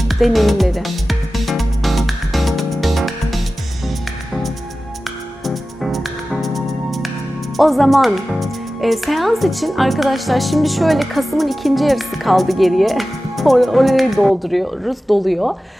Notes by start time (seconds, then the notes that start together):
Already playing: G#1
0.11 finger snap, kick, closed hi-hat, shaker
0.24 F#1, finger snap, low conga, shaker
0.35 C#2 D#3 F#3 A#3 C#4, open hi-hat
0.49 A#3, closed hi-hat, shaker
0.60 F#1 G#3, kick, closed hi-hat, muted conga, shaker
0.73 muted conga, high conga, shaker
0.85 F3, open hi-hat
0.98 G#1, closed hi-hat, shaker
1.10 A#4, finger snap, kick, closed hi-hat, shaker
1.22 muted conga, low conga, shaker
1.34 G#1 A#3, open hi-hat, high conga, low conga
1.48 D#3 F#3 A#3 C#4, closed hi-hat, shaker
1.59 G#1 A#3, closed hi-hat, shaker
1.73 shaker
1.84 D#3 F#3 A#3 C#4, open hi-hat
1.97 A#3, closed hi-hat, muted conga, high conga, shaker
2.09 finger snap, open hi-hat, shaker
2.22 F#1, finger snap, low conga, shaker
2.33 C#2 D#3 F#3 A#3 C#4, open hi-hat, muted conga
2.47 A#3, closed hi-hat, muted conga, shaker
2.59 G#3, closed hi-hat, shaker
2.72 high conga, shaker
2.83 D#2 D#3 F#3 A#3 C#4 A#4, open hi-hat, muted conga
2.96 D#3 F#3 A#3 C#4, closed hi-hat, shaker
3.08 A#4, finger snap, closed hi-hat, shaker
3.21 G#1 A#3, low conga, shaker
3.33 D#1 F3, open hi-hat, high conga
3.46 closed hi-hat, shaker
3.58 A#3 F4 G#5 C#6, crash, impact, shaker
3.71 shaker
3.82 C#3 F3 G#3 C4
3.96 shaker
4.07 finger snap, shaker
4.21 finger snap, shaker
4.32 C#3 F3 G#3 C4
4.45 shaker
4.57 shaker
4.70 shaker
4.95 shaker
5.06 finger snap, shaker
5.20 shaker
5.44 C#3 F3 G#3 C4, shaker
5.56 A#5, shaker
5.69 shaker
5.80 C#3 F3 G#3 C4
5.94 shaker
6.06 finger snap, shaker
6.19 finger snap, shaker
6.30 C#3 F3 G#3 C4
6.44 shaker
6.55 shaker
6.69 shaker
6.93 shaker
7.05 finger snap, shaker
7.18 shaker
7.43 shaker
7.55 F#4 G#5, shaker
7.68 shaker
7.79 G#2 D#3 F#3 A#3 C#4
7.93 shaker
8.04 finger snap, shaker
8.17 finger snap, shaker
8.28 G#2 D#3 F#3 A#3 C#4
8.42 shaker
8.54 shaker
8.67 shaker
8.92 shaker
9.03 finger snap, shaker
9.17 shaker
9.41 G#2 D#3 F#3 A#3 C#4, shaker
9.53 shaker
9.66 shaker
9.77 G#2 D#3 F#3 A#3 C#4
9.91 shaker
10.02 finger snap, shaker
10.16 finger snap, shaker
10.27 G#2 D#3 F#3 A#3 C#4
10.41 shaker
10.52 shaker
10.65 shaker
10.76 G#2 D#3 F#3 A#3 C#4
10.90 G#2 D#3 F#3 A#3 C#4, shaker
11.02 finger snap, shaker
11.15 shaker
11.40 shaker
11.51 F4, shaker
11.64 shaker
11.76 C#3 F3 G#3 C4
11.89 high conga, shaker
12.01 finger snap, shaker
12.14 finger snap, low conga, shaker
12.25 C#3 F3 G#3 C4
12.39 shaker
12.49 muted conga, shaker
12.64 muted conga, high conga, shaker
12.88 shaker
13.00 finger snap, shaker
13.13 muted conga, low conga, shaker
13.24 high conga, low conga
13.38 C#3 F3 G#3 C4, shaker
13.49 shaker
13.63 shaker
13.74 C#3 F3 G#3 C4
13.87 muted conga, high conga, shaker
13.99 finger snap, shaker
14.12 finger snap, low conga, shaker
14.23 C#3 F3 G#3 C4, muted conga